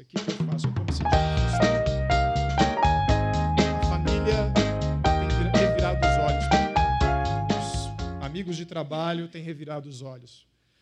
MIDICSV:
0, 0, Header, 1, 7, 480
1, 0, Start_track
1, 0, Tempo, 489796
1, 1106, Time_signature, 4, 2, 24, 8
1, 9387, End_track
2, 0, Start_track
2, 0, Title_t, "Grand piano"
2, 0, Program_c, 0, 0
2, 1031, Note_on_c, 0, 80, 64
2, 1098, Note_on_c, 0, 79, 75
2, 1103, Note_off_c, 0, 80, 0
2, 1501, Note_on_c, 0, 77, 52
2, 1526, Note_off_c, 0, 79, 0
2, 1569, Note_on_c, 0, 75, 74
2, 1578, Note_off_c, 0, 77, 0
2, 2054, Note_on_c, 0, 77, 78
2, 2073, Note_off_c, 0, 75, 0
2, 2507, Note_off_c, 0, 77, 0
2, 2525, Note_on_c, 0, 79, 88
2, 2695, Note_off_c, 0, 79, 0
2, 2715, Note_on_c, 0, 82, 76
2, 2769, Note_on_c, 0, 80, 99
2, 2786, Note_off_c, 0, 82, 0
2, 4662, Note_off_c, 0, 80, 0
2, 4944, Note_on_c, 0, 79, 88
2, 5394, Note_off_c, 0, 79, 0
2, 5431, Note_on_c, 0, 75, 71
2, 5904, Note_on_c, 0, 77, 81
2, 5926, Note_off_c, 0, 75, 0
2, 6354, Note_off_c, 0, 77, 0
2, 6382, Note_on_c, 0, 79, 97
2, 6623, Note_on_c, 0, 80, 99
2, 6634, Note_off_c, 0, 79, 0
2, 8506, Note_off_c, 0, 80, 0
2, 9387, End_track
3, 0, Start_track
3, 0, Title_t, "Upright piano"
3, 0, Program_c, 1, 0
3, 1099, Note_on_c, 1, 63, 87
3, 1100, Note_on_c, 1, 58, 89
3, 1104, Note_on_c, 1, 67, 77
3, 1105, Note_on_c, 1, 51, 64
3, 1111, Note_on_c, 1, 75, 103
3, 1441, Note_off_c, 1, 58, 0
3, 1441, Note_off_c, 1, 63, 0
3, 1443, Note_off_c, 1, 67, 0
3, 1447, Note_off_c, 1, 75, 0
3, 1578, Note_on_c, 1, 58, 64
3, 1578, Note_on_c, 1, 63, 58
3, 1588, Note_on_c, 1, 75, 69
3, 1589, Note_on_c, 1, 67, 61
3, 1787, Note_off_c, 1, 51, 0
3, 1921, Note_off_c, 1, 58, 0
3, 1921, Note_off_c, 1, 63, 0
3, 1926, Note_off_c, 1, 67, 0
3, 1926, Note_off_c, 1, 75, 0
3, 2060, Note_on_c, 1, 58, 60
3, 2065, Note_on_c, 1, 63, 56
3, 2070, Note_on_c, 1, 67, 56
3, 2072, Note_on_c, 1, 75, 58
3, 2402, Note_off_c, 1, 58, 0
3, 2404, Note_off_c, 1, 63, 0
3, 2407, Note_off_c, 1, 67, 0
3, 2408, Note_off_c, 1, 75, 0
3, 2543, Note_on_c, 1, 58, 70
3, 2547, Note_on_c, 1, 63, 70
3, 2549, Note_on_c, 1, 67, 63
3, 2552, Note_on_c, 1, 73, 76
3, 2884, Note_off_c, 1, 58, 0
3, 2886, Note_off_c, 1, 63, 0
3, 2887, Note_off_c, 1, 67, 0
3, 2888, Note_off_c, 1, 73, 0
3, 3017, Note_on_c, 1, 60, 89
3, 3022, Note_on_c, 1, 44, 61
3, 3023, Note_on_c, 1, 63, 83
3, 3025, Note_on_c, 1, 68, 87
3, 3033, Note_on_c, 1, 75, 99
3, 3361, Note_off_c, 1, 60, 0
3, 3364, Note_off_c, 1, 63, 0
3, 3365, Note_off_c, 1, 68, 0
3, 3369, Note_off_c, 1, 75, 0
3, 3510, Note_on_c, 1, 60, 72
3, 3511, Note_on_c, 1, 63, 69
3, 3516, Note_on_c, 1, 68, 79
3, 3518, Note_on_c, 1, 75, 83
3, 3707, Note_off_c, 1, 44, 0
3, 3848, Note_off_c, 1, 60, 0
3, 3848, Note_off_c, 1, 63, 0
3, 3851, Note_off_c, 1, 68, 0
3, 3852, Note_off_c, 1, 75, 0
3, 3970, Note_on_c, 1, 60, 80
3, 3981, Note_on_c, 1, 63, 66
3, 3984, Note_on_c, 1, 70, 77
3, 3985, Note_on_c, 1, 68, 69
3, 4318, Note_off_c, 1, 60, 0
3, 4323, Note_off_c, 1, 63, 0
3, 4325, Note_off_c, 1, 70, 0
3, 4326, Note_off_c, 1, 68, 0
3, 4457, Note_on_c, 1, 58, 65
3, 4457, Note_on_c, 1, 63, 75
3, 4464, Note_on_c, 1, 68, 72
3, 4466, Note_on_c, 1, 75, 95
3, 4516, Note_on_c, 1, 60, 88
3, 4521, Note_off_c, 1, 58, 0
3, 4802, Note_off_c, 1, 63, 0
3, 4805, Note_off_c, 1, 68, 0
3, 4806, Note_off_c, 1, 75, 0
3, 4831, Note_off_c, 1, 60, 0
3, 4941, Note_on_c, 1, 58, 91
3, 4942, Note_on_c, 1, 63, 91
3, 4946, Note_on_c, 1, 67, 89
3, 4947, Note_on_c, 1, 51, 62
3, 4952, Note_on_c, 1, 75, 105
3, 5284, Note_off_c, 1, 58, 0
3, 5284, Note_off_c, 1, 63, 0
3, 5287, Note_off_c, 1, 67, 0
3, 5289, Note_off_c, 1, 75, 0
3, 5419, Note_on_c, 1, 58, 67
3, 5425, Note_on_c, 1, 63, 62
3, 5426, Note_on_c, 1, 67, 61
3, 5430, Note_on_c, 1, 75, 76
3, 5630, Note_off_c, 1, 51, 0
3, 5763, Note_off_c, 1, 58, 0
3, 5766, Note_off_c, 1, 63, 0
3, 5766, Note_off_c, 1, 67, 0
3, 5768, Note_off_c, 1, 75, 0
3, 5906, Note_on_c, 1, 58, 66
3, 5906, Note_on_c, 1, 63, 59
3, 5909, Note_on_c, 1, 67, 54
3, 5914, Note_on_c, 1, 75, 73
3, 6247, Note_off_c, 1, 58, 0
3, 6247, Note_off_c, 1, 63, 0
3, 6248, Note_off_c, 1, 67, 0
3, 6250, Note_off_c, 1, 75, 0
3, 6389, Note_on_c, 1, 58, 75
3, 6397, Note_on_c, 1, 67, 68
3, 6398, Note_on_c, 1, 63, 68
3, 6402, Note_on_c, 1, 75, 72
3, 6728, Note_off_c, 1, 58, 0
3, 6732, Note_off_c, 1, 63, 0
3, 6732, Note_off_c, 1, 67, 0
3, 6734, Note_off_c, 1, 75, 0
3, 6865, Note_on_c, 1, 61, 92
3, 6871, Note_on_c, 1, 49, 61
3, 6873, Note_on_c, 1, 68, 87
3, 6874, Note_on_c, 1, 65, 83
3, 6879, Note_on_c, 1, 76, 85
3, 6932, Note_off_c, 1, 76, 0
3, 6932, Note_on_c, 1, 77, 107
3, 7206, Note_off_c, 1, 61, 0
3, 7210, Note_off_c, 1, 65, 0
3, 7210, Note_off_c, 1, 68, 0
3, 7239, Note_off_c, 1, 77, 0
3, 7348, Note_on_c, 1, 65, 70
3, 7349, Note_on_c, 1, 61, 75
3, 7355, Note_on_c, 1, 68, 80
3, 7364, Note_on_c, 1, 75, 64
3, 7415, Note_off_c, 1, 75, 0
3, 7418, Note_on_c, 1, 77, 85
3, 7551, Note_off_c, 1, 49, 0
3, 7687, Note_off_c, 1, 65, 0
3, 7688, Note_off_c, 1, 61, 0
3, 7690, Note_off_c, 1, 68, 0
3, 7722, Note_off_c, 1, 77, 0
3, 7822, Note_on_c, 1, 61, 71
3, 7834, Note_on_c, 1, 68, 58
3, 7835, Note_on_c, 1, 65, 65
3, 7835, Note_on_c, 1, 77, 82
3, 8163, Note_off_c, 1, 61, 0
3, 8169, Note_off_c, 1, 68, 0
3, 8170, Note_off_c, 1, 65, 0
3, 8170, Note_off_c, 1, 77, 0
3, 8303, Note_on_c, 1, 61, 79
3, 8306, Note_on_c, 1, 65, 82
3, 8310, Note_on_c, 1, 68, 75
3, 8315, Note_on_c, 1, 77, 96
3, 8644, Note_off_c, 1, 61, 0
3, 8645, Note_off_c, 1, 65, 0
3, 8647, Note_off_c, 1, 68, 0
3, 8649, Note_off_c, 1, 77, 0
3, 9387, End_track
4, 0, Start_track
4, 0, Title_t, "Clean electric guitar"
4, 0, Program_c, 2, 27
4, 1587, Note_on_c, 2, 58, 82
4, 1592, Note_on_c, 2, 63, 85
4, 1596, Note_on_c, 2, 67, 84
4, 1601, Note_on_c, 2, 70, 92
4, 1712, Note_off_c, 2, 58, 0
4, 1715, Note_off_c, 2, 63, 0
4, 1717, Note_off_c, 2, 67, 0
4, 1720, Note_off_c, 2, 70, 0
4, 2546, Note_on_c, 2, 58, 72
4, 2546, Note_on_c, 2, 63, 79
4, 2555, Note_on_c, 2, 67, 78
4, 2559, Note_on_c, 2, 70, 75
4, 2672, Note_off_c, 2, 58, 0
4, 2672, Note_off_c, 2, 63, 0
4, 2677, Note_off_c, 2, 67, 0
4, 2679, Note_off_c, 2, 70, 0
4, 3503, Note_on_c, 2, 56, 90
4, 3507, Note_on_c, 2, 60, 93
4, 3513, Note_on_c, 2, 63, 89
4, 3516, Note_on_c, 2, 68, 93
4, 3632, Note_off_c, 2, 56, 0
4, 3633, Note_off_c, 2, 60, 0
4, 3636, Note_off_c, 2, 63, 0
4, 3638, Note_off_c, 2, 68, 0
4, 4472, Note_on_c, 2, 56, 84
4, 4472, Note_on_c, 2, 60, 73
4, 4477, Note_on_c, 2, 63, 86
4, 4484, Note_on_c, 2, 68, 83
4, 4596, Note_off_c, 2, 56, 0
4, 4596, Note_off_c, 2, 60, 0
4, 4599, Note_off_c, 2, 63, 0
4, 4602, Note_off_c, 2, 68, 0
4, 5429, Note_on_c, 2, 55, 75
4, 5431, Note_on_c, 2, 58, 75
4, 5440, Note_on_c, 2, 63, 73
4, 5440, Note_on_c, 2, 67, 79
4, 5555, Note_off_c, 2, 55, 0
4, 5557, Note_off_c, 2, 58, 0
4, 5561, Note_off_c, 2, 63, 0
4, 5561, Note_off_c, 2, 67, 0
4, 6393, Note_on_c, 2, 55, 83
4, 6398, Note_on_c, 2, 58, 84
4, 6401, Note_on_c, 2, 63, 91
4, 6407, Note_on_c, 2, 67, 100
4, 6517, Note_off_c, 2, 55, 0
4, 6520, Note_off_c, 2, 58, 0
4, 6522, Note_off_c, 2, 63, 0
4, 6524, Note_off_c, 2, 67, 0
4, 7345, Note_on_c, 2, 56, 78
4, 7351, Note_on_c, 2, 61, 82
4, 7353, Note_on_c, 2, 65, 81
4, 7359, Note_on_c, 2, 68, 86
4, 7473, Note_off_c, 2, 56, 0
4, 7476, Note_off_c, 2, 61, 0
4, 7477, Note_off_c, 2, 65, 0
4, 7480, Note_off_c, 2, 68, 0
4, 8298, Note_on_c, 2, 56, 75
4, 8304, Note_on_c, 2, 61, 76
4, 8309, Note_on_c, 2, 65, 84
4, 8315, Note_on_c, 2, 68, 84
4, 8429, Note_off_c, 2, 56, 0
4, 8432, Note_off_c, 2, 61, 0
4, 8434, Note_off_c, 2, 65, 0
4, 8438, Note_off_c, 2, 68, 0
4, 9387, End_track
5, 0, Start_track
5, 0, Title_t, "Fingered electric bass"
5, 0, Program_c, 3, 33
5, 1109, Note_on_c, 3, 39, 96
5, 1316, Note_off_c, 3, 39, 0
5, 1344, Note_on_c, 3, 34, 76
5, 1760, Note_off_c, 3, 34, 0
5, 1823, Note_on_c, 3, 36, 88
5, 2240, Note_off_c, 3, 36, 0
5, 2306, Note_on_c, 3, 37, 88
5, 2618, Note_off_c, 3, 37, 0
5, 2789, Note_on_c, 3, 39, 83
5, 2892, Note_off_c, 3, 39, 0
5, 2908, Note_on_c, 3, 31, 81
5, 3012, Note_off_c, 3, 31, 0
5, 3028, Note_on_c, 3, 32, 100
5, 3236, Note_off_c, 3, 32, 0
5, 3270, Note_on_c, 3, 39, 92
5, 3685, Note_off_c, 3, 39, 0
5, 3751, Note_on_c, 3, 39, 84
5, 4166, Note_off_c, 3, 39, 0
5, 4225, Note_on_c, 3, 36, 87
5, 4435, Note_off_c, 3, 36, 0
5, 4476, Note_on_c, 3, 32, 90
5, 4681, Note_off_c, 3, 32, 0
5, 4716, Note_on_c, 3, 38, 85
5, 4921, Note_off_c, 3, 38, 0
5, 4953, Note_on_c, 3, 39, 89
5, 5159, Note_off_c, 3, 39, 0
5, 5189, Note_on_c, 3, 34, 88
5, 5605, Note_off_c, 3, 34, 0
5, 5670, Note_on_c, 3, 36, 83
5, 6085, Note_off_c, 3, 36, 0
5, 6150, Note_on_c, 3, 37, 89
5, 6462, Note_off_c, 3, 37, 0
5, 6629, Note_on_c, 3, 39, 81
5, 6734, Note_off_c, 3, 39, 0
5, 6745, Note_on_c, 3, 36, 77
5, 6851, Note_off_c, 3, 36, 0
5, 6870, Note_on_c, 3, 37, 88
5, 7100, Note_on_c, 3, 32, 92
5, 7114, Note_off_c, 3, 37, 0
5, 7519, Note_off_c, 3, 32, 0
5, 7586, Note_on_c, 3, 32, 83
5, 7795, Note_off_c, 3, 32, 0
5, 7828, Note_on_c, 3, 41, 95
5, 8036, Note_off_c, 3, 41, 0
5, 8172, Note_on_c, 3, 37, 72
5, 8283, Note_off_c, 3, 37, 0
5, 8418, Note_on_c, 3, 37, 71
5, 8526, Note_off_c, 3, 37, 0
5, 8541, Note_on_c, 3, 49, 85
5, 8751, Note_off_c, 3, 49, 0
5, 9387, End_track
6, 0, Start_track
6, 0, Title_t, "Muted fingered electric bass strokes"
6, 8064, Note_on_c, 9, 29, 50
6, 8162, Note_off_c, 9, 29, 0
6, 9387, End_track
7, 0, Start_track
7, 0, Title_t, "Drums"
7, 155, Note_on_c, 9, 38, 57
7, 253, Note_off_c, 9, 38, 0
7, 275, Note_on_c, 9, 38, 56
7, 373, Note_off_c, 9, 38, 0
7, 392, Note_on_c, 9, 48, 69
7, 490, Note_off_c, 9, 48, 0
7, 509, Note_on_c, 9, 48, 62
7, 607, Note_off_c, 9, 48, 0
7, 627, Note_on_c, 9, 47, 78
7, 725, Note_off_c, 9, 47, 0
7, 749, Note_on_c, 9, 45, 75
7, 847, Note_off_c, 9, 45, 0
7, 866, Note_on_c, 9, 43, 89
7, 964, Note_off_c, 9, 43, 0
7, 985, Note_on_c, 9, 43, 81
7, 1083, Note_off_c, 9, 43, 0
7, 1107, Note_on_c, 9, 36, 105
7, 1107, Note_on_c, 9, 49, 78
7, 1111, Note_on_c, 9, 54, 82
7, 1205, Note_off_c, 9, 36, 0
7, 1205, Note_off_c, 9, 49, 0
7, 1209, Note_off_c, 9, 54, 0
7, 1344, Note_on_c, 9, 36, 90
7, 1346, Note_on_c, 9, 42, 68
7, 1350, Note_on_c, 9, 54, 51
7, 1442, Note_off_c, 9, 36, 0
7, 1444, Note_off_c, 9, 42, 0
7, 1448, Note_off_c, 9, 54, 0
7, 1587, Note_on_c, 9, 42, 83
7, 1593, Note_on_c, 9, 54, 73
7, 1594, Note_on_c, 9, 38, 118
7, 1685, Note_off_c, 9, 42, 0
7, 1691, Note_off_c, 9, 54, 0
7, 1692, Note_off_c, 9, 38, 0
7, 1714, Note_on_c, 9, 42, 45
7, 1812, Note_off_c, 9, 42, 0
7, 1825, Note_on_c, 9, 36, 92
7, 1830, Note_on_c, 9, 54, 50
7, 1832, Note_on_c, 9, 42, 61
7, 1923, Note_off_c, 9, 36, 0
7, 1928, Note_off_c, 9, 54, 0
7, 1930, Note_off_c, 9, 42, 0
7, 2069, Note_on_c, 9, 36, 89
7, 2069, Note_on_c, 9, 42, 82
7, 2071, Note_on_c, 9, 54, 91
7, 2167, Note_off_c, 9, 36, 0
7, 2167, Note_off_c, 9, 42, 0
7, 2169, Note_off_c, 9, 54, 0
7, 2310, Note_on_c, 9, 42, 73
7, 2318, Note_on_c, 9, 54, 57
7, 2408, Note_off_c, 9, 42, 0
7, 2416, Note_off_c, 9, 54, 0
7, 2434, Note_on_c, 9, 38, 33
7, 2532, Note_off_c, 9, 38, 0
7, 2539, Note_on_c, 9, 42, 96
7, 2554, Note_on_c, 9, 38, 114
7, 2555, Note_on_c, 9, 54, 87
7, 2637, Note_off_c, 9, 42, 0
7, 2652, Note_off_c, 9, 38, 0
7, 2653, Note_off_c, 9, 54, 0
7, 2788, Note_on_c, 9, 36, 92
7, 2790, Note_on_c, 9, 42, 74
7, 2800, Note_on_c, 9, 54, 53
7, 2886, Note_off_c, 9, 36, 0
7, 2888, Note_off_c, 9, 42, 0
7, 2898, Note_off_c, 9, 54, 0
7, 3026, Note_on_c, 9, 42, 85
7, 3028, Note_on_c, 9, 36, 107
7, 3039, Note_on_c, 9, 54, 76
7, 3124, Note_off_c, 9, 42, 0
7, 3126, Note_off_c, 9, 36, 0
7, 3137, Note_off_c, 9, 54, 0
7, 3269, Note_on_c, 9, 42, 75
7, 3276, Note_on_c, 9, 54, 51
7, 3367, Note_off_c, 9, 42, 0
7, 3374, Note_off_c, 9, 54, 0
7, 3512, Note_on_c, 9, 42, 89
7, 3518, Note_on_c, 9, 38, 125
7, 3521, Note_on_c, 9, 54, 79
7, 3610, Note_off_c, 9, 42, 0
7, 3616, Note_off_c, 9, 38, 0
7, 3619, Note_off_c, 9, 54, 0
7, 3749, Note_on_c, 9, 36, 87
7, 3758, Note_on_c, 9, 42, 65
7, 3758, Note_on_c, 9, 54, 54
7, 3847, Note_off_c, 9, 36, 0
7, 3856, Note_off_c, 9, 42, 0
7, 3856, Note_off_c, 9, 54, 0
7, 3993, Note_on_c, 9, 36, 85
7, 3995, Note_on_c, 9, 54, 94
7, 3996, Note_on_c, 9, 42, 82
7, 4091, Note_off_c, 9, 36, 0
7, 4093, Note_off_c, 9, 54, 0
7, 4094, Note_off_c, 9, 42, 0
7, 4227, Note_on_c, 9, 36, 82
7, 4236, Note_on_c, 9, 42, 77
7, 4247, Note_on_c, 9, 54, 53
7, 4325, Note_off_c, 9, 36, 0
7, 4334, Note_off_c, 9, 42, 0
7, 4345, Note_off_c, 9, 54, 0
7, 4467, Note_on_c, 9, 42, 105
7, 4483, Note_on_c, 9, 38, 104
7, 4483, Note_on_c, 9, 54, 93
7, 4565, Note_off_c, 9, 42, 0
7, 4581, Note_off_c, 9, 38, 0
7, 4581, Note_off_c, 9, 54, 0
7, 4716, Note_on_c, 9, 54, 58
7, 4721, Note_on_c, 9, 42, 73
7, 4814, Note_off_c, 9, 54, 0
7, 4819, Note_off_c, 9, 42, 0
7, 4955, Note_on_c, 9, 36, 108
7, 4956, Note_on_c, 9, 42, 82
7, 4962, Note_on_c, 9, 54, 90
7, 5053, Note_off_c, 9, 36, 0
7, 5054, Note_off_c, 9, 42, 0
7, 5060, Note_off_c, 9, 54, 0
7, 5192, Note_on_c, 9, 36, 86
7, 5197, Note_on_c, 9, 42, 74
7, 5201, Note_on_c, 9, 54, 51
7, 5290, Note_off_c, 9, 36, 0
7, 5295, Note_off_c, 9, 42, 0
7, 5299, Note_off_c, 9, 54, 0
7, 5438, Note_on_c, 9, 42, 93
7, 5439, Note_on_c, 9, 54, 86
7, 5445, Note_on_c, 9, 38, 122
7, 5536, Note_off_c, 9, 42, 0
7, 5537, Note_off_c, 9, 54, 0
7, 5543, Note_off_c, 9, 38, 0
7, 5672, Note_on_c, 9, 36, 96
7, 5675, Note_on_c, 9, 54, 49
7, 5681, Note_on_c, 9, 42, 65
7, 5770, Note_off_c, 9, 36, 0
7, 5773, Note_off_c, 9, 54, 0
7, 5779, Note_off_c, 9, 42, 0
7, 5908, Note_on_c, 9, 54, 96
7, 5916, Note_on_c, 9, 42, 83
7, 5917, Note_on_c, 9, 36, 84
7, 6006, Note_off_c, 9, 54, 0
7, 6014, Note_off_c, 9, 42, 0
7, 6015, Note_off_c, 9, 36, 0
7, 6155, Note_on_c, 9, 54, 51
7, 6161, Note_on_c, 9, 42, 71
7, 6253, Note_off_c, 9, 54, 0
7, 6259, Note_off_c, 9, 42, 0
7, 6281, Note_on_c, 9, 38, 34
7, 6379, Note_off_c, 9, 38, 0
7, 6387, Note_on_c, 9, 42, 111
7, 6387, Note_on_c, 9, 54, 89
7, 6402, Note_on_c, 9, 38, 111
7, 6485, Note_off_c, 9, 42, 0
7, 6485, Note_off_c, 9, 54, 0
7, 6500, Note_off_c, 9, 38, 0
7, 6626, Note_on_c, 9, 54, 58
7, 6631, Note_on_c, 9, 36, 96
7, 6634, Note_on_c, 9, 42, 72
7, 6724, Note_off_c, 9, 54, 0
7, 6729, Note_off_c, 9, 36, 0
7, 6732, Note_off_c, 9, 42, 0
7, 6865, Note_on_c, 9, 42, 84
7, 6867, Note_on_c, 9, 54, 80
7, 6870, Note_on_c, 9, 36, 108
7, 6963, Note_off_c, 9, 42, 0
7, 6965, Note_off_c, 9, 54, 0
7, 6968, Note_off_c, 9, 36, 0
7, 7106, Note_on_c, 9, 54, 57
7, 7108, Note_on_c, 9, 42, 78
7, 7204, Note_off_c, 9, 54, 0
7, 7206, Note_off_c, 9, 42, 0
7, 7345, Note_on_c, 9, 42, 93
7, 7352, Note_on_c, 9, 38, 107
7, 7355, Note_on_c, 9, 54, 77
7, 7443, Note_off_c, 9, 42, 0
7, 7450, Note_off_c, 9, 38, 0
7, 7453, Note_off_c, 9, 54, 0
7, 7470, Note_on_c, 9, 42, 49
7, 7568, Note_off_c, 9, 42, 0
7, 7586, Note_on_c, 9, 36, 88
7, 7591, Note_on_c, 9, 42, 61
7, 7597, Note_on_c, 9, 54, 54
7, 7684, Note_off_c, 9, 36, 0
7, 7689, Note_off_c, 9, 42, 0
7, 7695, Note_off_c, 9, 54, 0
7, 7710, Note_on_c, 9, 42, 52
7, 7808, Note_off_c, 9, 42, 0
7, 7830, Note_on_c, 9, 36, 91
7, 7832, Note_on_c, 9, 42, 76
7, 7832, Note_on_c, 9, 54, 89
7, 7928, Note_off_c, 9, 36, 0
7, 7930, Note_off_c, 9, 42, 0
7, 7930, Note_off_c, 9, 54, 0
7, 8063, Note_on_c, 9, 36, 75
7, 8070, Note_on_c, 9, 54, 51
7, 8073, Note_on_c, 9, 42, 67
7, 8161, Note_off_c, 9, 36, 0
7, 8168, Note_off_c, 9, 54, 0
7, 8171, Note_off_c, 9, 42, 0
7, 8192, Note_on_c, 9, 38, 35
7, 8290, Note_off_c, 9, 38, 0
7, 8310, Note_on_c, 9, 54, 88
7, 8313, Note_on_c, 9, 38, 52
7, 8408, Note_off_c, 9, 54, 0
7, 8411, Note_off_c, 9, 38, 0
7, 8550, Note_on_c, 9, 54, 57
7, 8553, Note_on_c, 9, 38, 88
7, 8648, Note_off_c, 9, 54, 0
7, 8651, Note_off_c, 9, 38, 0
7, 8671, Note_on_c, 9, 38, 75
7, 8769, Note_off_c, 9, 38, 0
7, 9387, End_track
0, 0, End_of_file